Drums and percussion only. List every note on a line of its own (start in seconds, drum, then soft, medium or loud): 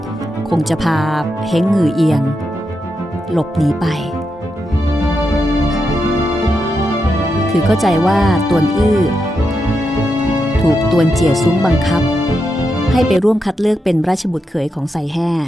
4.72 taiko medium
5.88 taiko medium
6.47 taiko medium
7.05 taiko medium
8.21 taiko medium
8.79 taiko medium
9.37 taiko medium
10.55 taiko medium
11.13 taiko medium
11.71 taiko medium
12.88 taiko medium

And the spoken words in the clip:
คงจะพาเฮงหงือเอียงหลบหนีไปคือเข้าใจว่าตวนอื้อถูกตวนเจียซุ้งบังคับให้ไปร่วมคัดเลือกเป็นราชบุตรเขยของไซแห่